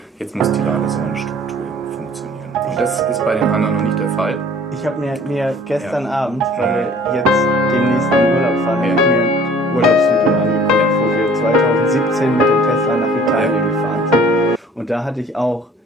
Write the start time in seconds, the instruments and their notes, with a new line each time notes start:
0.40 felt piano C#2 G#2 C#4 F4 G#4 C5
2.55 felt piano D#5 G#5
2.77 felt piano C5 F5
2.98 felt piano A#4 D#5
3.19 felt piano G#4 C#5
3.41 felt piano G#2 D#3 C4 D#4 G#4 C5
6.40 felt piano D#5 G#5
6.62 felt piano C5 F5
7.05 felt piano A#4 D#5
7.24 felt piano C#2 G#2 C#4 F4 G#4 C5, analog synth pad F3 C#4 G#4, grand piano C5
8.11 felt piano C#4 F4 G#4 C#5, grand piano C#5
8.96 felt piano C#4 F4 G#4 C#5, grand piano C#5
9.82 felt piano C#4 F4 G#4 C5, grand piano D#5
10.25 felt piano G#2 D#3 C4 D#4 G#4 C5, analog synth pad D#3 C4
10.70 grand piano C5
11.53 felt piano C4 D#4 G#4 C5, grand piano A#4
12.40 felt piano C4 D#4 G#4 C5, grand piano G#4
13.27 felt piano C4 D#4 G#4 C5
14.10 felt piano A#2 F3 C#4 F4 G#4 A#4, analog synth pad F3 A#3 C#5, grand piano A#4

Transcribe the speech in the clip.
Jetzt muss die Ladesäulenstruktur funktionieren. Und das ist bei den anderen noch nicht der Fall. Ich habe mir, mir gestern ja. Abend, weil mhm. wir jetzt demnächst in Urlaub fahren, habe ja. ich mir Urlaubsvideo angeguckt, ja. wo wir 2017 mit dem Tesla nach Italien gefahren sind. Und da hatte ich auch